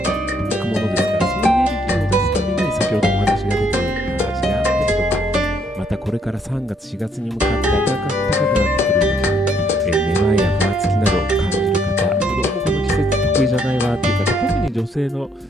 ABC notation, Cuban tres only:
X:1
M:4/4
L:1/8
Q:1/4=131
K:Fdor
V:1 name="Cuban tres"
E2 G2 e c2 D- | D =B d B2 G2 A | C2 F2 c A2 D | z8 |
[K:Gphr] D G2 d2 c d G- | G d2 G2 D F2 | D G2 d2 c d G- | G d2 G2 D F2 |]